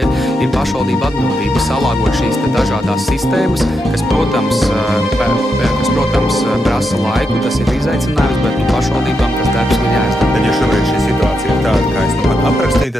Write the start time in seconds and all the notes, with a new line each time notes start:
0.01 C2 D#3 A#3 C4 G4 A#4 A#5, muted clean electric guitar stroke, kick, closed hi-hat
0.16 D#3 A#3 C4 G4
0.28 D#3 A#3 C4 G4, open hi-hat, muted conga
0.41 C3, muted clean electric guitar stroke
0.53 G2, muted clean electric guitar stroke, kick, snare, clap, closed hi-hat, high conga
0.67 muted clean electric guitar stroke
0.78 G2, open hi-hat
0.93 muted clean electric guitar stroke, low conga
1.04 muted fingered electric bass stroke, muted clean electric guitar stroke, kick, closed hi-hat, muted conga
1.18 C3 D#3 A#3 C4 G4
1.30 D#3 A#3 C4 G4, open hi-hat, muted conga
1.43 C2, muted clean electric guitar stroke
1.55 D#2, muted clean electric guitar stroke, kick, snare, clap, closed hi-hat, high conga
1.69 D#3 A#3 C4 G4
1.80 B1 D#3 A#3 C4 G4, open hi-hat, high conga
1.94 muted clean electric guitar stroke
2.05 C2 D#3 A#3 C4 D4, muted clean electric guitar stroke, kick, closed hi-hat
2.20 D#3 A#3 C4 G4
2.32 D#3 A#3 C4 G4, open hi-hat, muted conga
2.45 C3, muted clean electric guitar stroke
2.57 G2, muted clean electric guitar stroke, kick, snare, clap, closed hi-hat, high conga
2.70 muted clean electric guitar stroke
2.83 G2, open hi-hat, low conga
2.96 muted clean electric guitar stroke
3.08 muted clean electric guitar stroke, kick, closed hi-hat, muted conga, low conga
3.22 C3 D#3 A#3 C4 G4
3.34 D#3 A#3 C4 G4, open hi-hat
3.48 C2, muted clean electric guitar stroke
3.59 D#2, muted clean electric guitar stroke, kick, snare, clap, closed hi-hat, high conga
3.73 F4, muted clean electric guitar stroke
3.77 F5
3.85 A1 D#3 A#3 C4 G4 G5, open hi-hat, high conga
3.94 G#4 G#5
3.99 D#3 A#3 C4 G4 A#4 A#5
4.10 A#1 D3 G#3 C4 G4 C5 D5 G5 C6, muted clean electric guitar stroke, kick, closed hi-hat
4.24 G#3 C4 D4 G4
4.36 G#3 C4 D4 G4, open hi-hat, muted conga
4.50 A#2, muted clean electric guitar stroke
4.61 G2, muted clean electric guitar stroke, kick, snare, clap, closed hi-hat, high conga
4.75 muted clean electric guitar stroke
4.87 G2, open hi-hat
5.00 muted clean electric guitar stroke, low conga
5.12 muted clean electric guitar stroke, muted fingered electric bass stroke, kick, closed hi-hat, muted conga
5.25 A#2 G#3 C4 D4 G4
5.37 G#3 C4 D4 G4, open hi-hat
5.51 C2, muted clean electric guitar stroke
5.63 D2, muted clean electric guitar stroke, kick, snare, clap, closed hi-hat, high conga
5.76 G#3 C4 D4 G4
5.88 A1 G#3 C4 D4 G4, open hi-hat, high conga
6.01 muted clean electric guitar stroke
6.13 A#1 D3 G#3 C4 G4, muted clean electric guitar stroke, kick, closed hi-hat
6.27 G#3 C4 D4 G4
6.38 G#3 C4 D4 G4, open hi-hat, muted conga
6.53 A#2, muted clean electric guitar stroke
6.65 G2, muted clean electric guitar stroke, kick, snare, clap, closed hi-hat, high conga
6.78 muted clean electric guitar stroke
6.90 G2, open hi-hat, low conga
7.03 muted clean electric guitar stroke
7.16 muted clean electric guitar stroke, muted fingered electric bass stroke, kick, closed hi-hat, muted conga, low conga
7.29 A#2 G#3 C4 D4 G4
7.41 G#3 C4 D4 G4, open hi-hat, muted conga
7.55 C2, muted clean electric guitar stroke
7.67 D2, muted clean electric guitar stroke, kick, snare, clap, closed hi-hat, high conga
7.80 G#3 C4 D4 G4
7.92 B1 G#3 C4 D4 G4, open hi-hat, high conga
8.05 muted clean electric guitar stroke
8.17 C2 D#3 G3 A#3 C4 D#4 G4 C5 G5 A#5, muted clean electric guitar stroke, kick, crash
8.31 G3 A#3 D#4 G4
8.43 G3 A#3 D#4 G4, open hi-hat, muted conga
8.56 G1, muted clean electric guitar stroke
8.68 A#1, muted clean electric guitar stroke, kick, snare, clap, closed hi-hat, high conga
8.82 muted clean electric guitar stroke
8.94 C2, open hi-hat
9.07 muted clean electric guitar stroke, low conga
9.19 G3 D#4 A#4, muted clean electric guitar stroke, kick, closed hi-hat, muted conga
9.32 G3 A#3 D#4 G4
9.44 C2 G3 A#3 D#4 G4, open hi-hat, muted conga
9.57 muted clean electric guitar stroke
9.69 A#1, muted clean electric guitar stroke, kick, snare, clap, closed hi-hat, high conga
9.83 G3 A#3 D#4 G4
9.95 B1 G3 A#3 D#4 G4, open hi-hat, high conga
10.08 muted clean electric guitar stroke
10.20 C2 D#3 G3 A#3 C4 G4 F5, muted clean electric guitar stroke, kick, closed hi-hat
10.34 G3 A#3 D#4 G4
10.46 G3 A#3 D#4 G4, open hi-hat, muted conga
10.60 G1, muted clean electric guitar stroke
10.72 A#1, muted clean electric guitar stroke, kick, snare, clap, closed hi-hat, high conga
10.86 muted clean electric guitar stroke
10.98 C2, open hi-hat
11.10 muted clean electric guitar stroke
11.22 muted clean electric guitar stroke, kick, closed hi-hat, muted conga, low conga
11.36 G3 A#3 D#4 G4
11.48 C2 D3 G3 A#3 C4 D#4 G4, open hi-hat, muted conga
11.54 D#3
11.61 muted clean electric guitar stroke
11.73 A#1 A#4 A#5, muted clean electric guitar stroke, kick, snare, clap, closed hi-hat, high conga
11.86 G3 A#3 D#4 G4
11.98 A1 G3 A#3 D#4 G4, open hi-hat, high conga
12.12 muted clean electric guitar stroke
12.24 A#1 D3 G#3 A#3 C4 D4 G4 C5 F5 G5 C6, muted clean electric guitar stroke, kick, closed hi-hat
12.37 G#3 C4 D4 G4
12.49 G#3 C4 D4 G4, open hi-hat, muted conga
12.62 G1, muted clean electric guitar stroke
12.74 G#1, muted clean electric guitar stroke, kick, snare, clap, closed hi-hat, high conga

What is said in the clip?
ir, ir pašvaldība atbildība salāgot šīs dažādas sistēmas, kas, protams, kas, protams, prasa laiku, tas ir izaicinājums, bet nu, pašvaldībām tas darbs ir jāizdara. Tad, ja šobrīd šī situācija ir tāda, kā es nu pat aprakstīju,